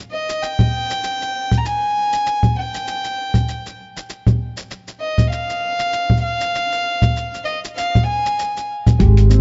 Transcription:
0.11 D#5
0.29 shaker
0.42 G5, shaker
0.59 low conga, shaker
0.90 shaker
1.04 shaker
1.22 shaker
1.52 low conga, shaker
1.57 A#5
1.65 G#5, shaker
2.13 shaker
2.26 shaker
2.43 low conga, shaker
2.57 G5
2.74 shaker
2.88 shaker
3.04 shaker
3.34 low conga, shaker
3.48 shaker
3.66 shaker
3.97 shaker
4.10 shaker
4.27 low conga, shaker
4.57 shaker
4.71 shaker
4.88 shaker
5.00 D#5
5.18 low conga, shaker
5.31 F5, shaker
5.50 shaker
5.79 shaker
5.93 shaker
6.10 low conga
6.17 shaker
6.23 F5
6.41 shaker
6.55 shaker
6.72 shaker
7.02 low conga, shaker
7.16 shaker
7.34 shaker
7.45 D#5
7.65 shaker
7.77 F5, shaker
7.95 low conga, shaker
8.07 G#5
8.26 shaker
8.39 shaker
8.57 shaker
8.87 low conga, shaker
8.99 G#1 G#3 G4, kick, closed hi-hat, shaker
9.17 closed hi-hat, shaker
9.30 C4, shaker

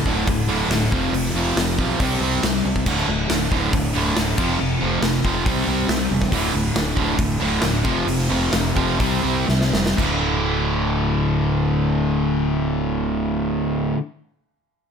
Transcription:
Already playing: D2 A2 D3
0.05 D1 D2 A2 D3, kick
0.26 D1 D2 A2, kick, open hi-hat
0.47 D1 D2 A2 D3
0.68 D1 D2 A2, snare, open hi-hat
0.73 D3
0.92 F1 F2 C3 F3, kick
1.12 F1 F2 C3, open hi-hat
1.25 snare
1.34 F1 F2 C3 F3
1.56 F1 F2 C3, snare, open hi-hat
1.78 B1 F2 C3 F3, kick
2.00 C2 C3 G3 C4, kick, open hi-hat
2.20 C2 C3 G3 C4
2.43 C2 C3 G3, snare, open hi-hat
2.65 C2 C3 G3
2.76 kick
2.86 D1 D2 A2 D3, kick, crash
2.97 snare
3.07 D1 D2 A2
3.29 D1 D2 A2, snare, open hi-hat
3.51 D1 D2 A2 D3, kick
3.73 D1 D2 A2, kick, open hi-hat
3.93 D1 D2 A2 D3
4.15 D1 D2 A2 D3, snare, open hi-hat
4.38 F1 F2 C3 F3, kick, crash
4.58 F1 F2 C3
4.80 F1 F2 C3 F3
5.02 F1 F2 C3, snare, open hi-hat
5.23 F1 F2 C3 F3, kick
5.45 C2 C3 G3 C4, kick, open hi-hat
5.67 C2 C3 G3 C4
5.89 C2 C3 G3, snare, open hi-hat
6.09 E1 C3 G3
6.22 kick, snare
6.31 D1 D2 A2 D3, kick, open hi-hat
6.53 D1 D2 A2
6.73 D1 D2 A2, snare, open hi-hat
6.95 D1 D2 A2 D3, kick
7.16 D1 D2 A2, kick, open hi-hat
7.39 D1 D2 A2 D3
7.61 D1 D2 A2 D3, snare, open hi-hat
7.84 F1 F2 C3 F3, kick
8.07 F1 F2 C3, open hi-hat
8.19 snare
8.30 F1 F2 C3 F3
8.53 F1 F2 C3, snare, open hi-hat
8.76 F1 F2 C3 F3, kick
9.00 C2 C3 G3 C4, kick, open hi-hat
9.23 C2 C3 G3 C4
9.48 C2 C3 G3, snare
9.61 snare
9.73 F1 C3 G3, snare
9.86 snare
9.97 D1 D2 A2 D3, kick, crash

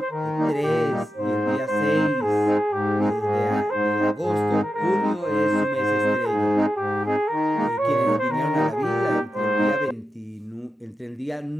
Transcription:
0.01 C5
0.11 D#3 A#4
0.39 G3 A#3 D#4
0.52 G#4
0.63 A#2 G4
0.91 G3 A#3 D#4
1.16 G#2 C5
1.46 G#3 C4 D#4
1.67 G#2 C5
1.96 G#3 C4 D#4
2.21 G#2 G#4
2.47 G#3 C4 D#4
2.72 G#2 G4
2.99 G#3 C4 D#4 G#4
3.20 G#2 G#4
3.49 G#3 C4 D#4
3.70 G#2 C5
4.00 G#3 C4 D#4
4.24 G#2 G#4
4.51 G#3 C4 D#4
4.62 A#4
4.75 G#2 A#4
5.02 G#3 C4 D#4
5.23 G#2 C5
5.52 G#3 C4 D#4
5.75 G#2 C5
6.03 G#3 C4 D#4
6.26 G#2 G#4
6.57 G#3 C4 D#4
6.76 G#2 G4
7.06 G#3 C4 D#4 G#4
7.28 D#3 A#4
7.57 G#3 A#3 D#4
7.78 A#2 C#5
8.06 G#3 A#3 D#4
8.19 C5
8.30 D#3 A#4
8.55 G3 A#3 D#4
8.71 G#4
8.80 A#2 G4
9.09 G3 A#3 D#4
9.31 G#2 C5
9.59 G#3 C4 D#4
9.84 G#2 C5

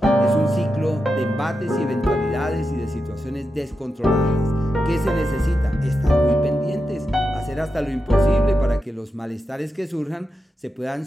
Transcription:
0.02 G#2 C3 G#3 A#3 D5 G5
1.06 C5
1.67 A#3 C4 G#4
2.03 D#2 G#4
3.71 muted upright bass stroke
4.04 A1 D#3 G3 C4 G4 A4
4.75 A#4
5.07 C5
5.39 C2
5.73 C#2
6.04 D2 D3 A#3 C4
6.09 F#4 D5
7.08 G#1
7.13 F#5
8.08 G1 F3 A#3 D4
8.13 G4 D5

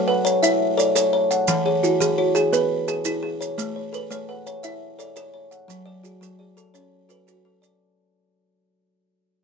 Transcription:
Already playing: A3 A4 C#5
0.08 B4 F#5
0.25 C#5, maracas
0.43 E4 E5, maracas
0.77 A4 C#5 D5, maracas
0.95 A4 C#5, maracas
1.13 C#5
1.31 F#5, maracas
1.48 E3, maracas
1.66 G#4 C#5
1.83 E4 F#4, maracas
2.00 E3 G#4, maracas
2.18 F#4 C#5
2.35 G#4, maracas
2.53 B3 B4, maracas
2.88 G#4, maracas
3.05 E4 G#4, maracas
3.23 G#4
3.41 C#5, maracas
3.58 A3, maracas
3.76 C#5
3.93 A4 B4, maracas
4.11 A3 C#5, maracas
4.29 B4 F#5
4.47 C#5, maracas
4.63 E4 E5, maracas
4.99 A4 C#5 D5, maracas
5.16 A4 C#5, maracas
5.34 C#5
5.51 F#5, maracas
5.68 F#3, maracas
5.86 A4 D5
6.03 F#4 G#4, maracas
6.21 F#3 A4, maracas
6.39 G#4 D5
6.57 A4, maracas
6.74 C#4 C#5, maracas
7.09 F#4 A4 B4, maracas
7.27 F#4 A4, maracas
7.45 A4
7.62 D5, maracas

